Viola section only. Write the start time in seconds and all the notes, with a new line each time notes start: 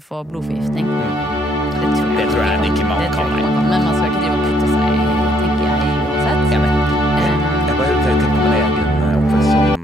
0.77 D4
1.75 D4
2.72 D4
3.69 D4
4.64 D4
5.60 D4
6.06 D4
6.51 D4
7.41 D4
8.32 D4
9.27 D4